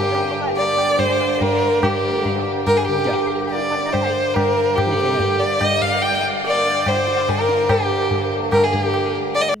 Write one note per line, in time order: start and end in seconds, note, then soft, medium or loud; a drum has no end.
0.00 7.69 G2 medium
0.00 7.69 D3 medium
0.00 0.36 G4 medium
0.15 tabla na medium
0.57 1.01 D5 medium
0.57 tabla tin medium
0.78 tabla na medium
0.99 1.34 C5 medium
0.99 tabla na medium
0.99 tabla ge medium
1.34 1.44 C5 medium
1.41 1.85 A#4 medium
1.41 tabla tin medium
1.41 tabla ge medium
1.83 2.47 G4 medium
1.83 tabla na medium
1.83 tabla ge medium
2.25 tabla tin medium
2.25 tabla ge medium
2.67 2.78 A#4 medium
2.67 tabla na medium
2.67 tabla ge medium
2.77 2.86 G#4 medium
2.87 3.27 G4 medium
2.87 tabla ge soft
3.10 tabla na medium
3.50 3.94 D5 medium
3.50 tabla tin medium
3.92 4.35 C5 medium
3.92 tabla na medium
3.92 tabla ge medium
4.34 4.77 A#4 medium
4.34 tabla na medium
4.34 tabla ge medium
4.57 tabla te medium
4.75 5.40 G4 medium
4.75 tabla na medium
4.75 tabla ge medium
5.20 tabla tin medium
5.20 tabla ge medium
5.39 5.61 D5 medium
5.60 5.83 D#5 medium
5.60 tabla na medium
5.60 tabla ge medium
5.82 6.04 F5 medium
5.82 tabla ge soft
6.02 6.23 G5 medium
6.02 tabla te medium
6.23 tabla te soft
6.44 6.89 D5 medium
6.44 tabla tin medium
6.86 7.30 C5 medium
6.86 tabla na medium
6.86 tabla ge medium
7.07 tabla te medium
7.29 7.71 A#4 medium
7.29 tabla na medium
7.29 tabla ge medium
7.49 tabla te medium
7.69 9.54 G2 medium
7.69 9.54 D3 medium
7.69 8.31 G4 medium
7.69 tabla na medium
7.69 tabla ge medium
8.11 tabla tin medium
8.11 tabla ge medium
8.52 8.65 A#4 loud
8.52 tabla na medium
8.52 tabla ge medium
8.63 8.72 G#4 medium
8.72 8.83 G#4 medium
8.72 tabla ge medium
8.83 9.14 G4 medium
8.94 tabla na medium
9.35 9.43 D5 loud
9.35 tabla tin medium
9.41 9.50 D#5 medium
9.48 9.54 D5 medium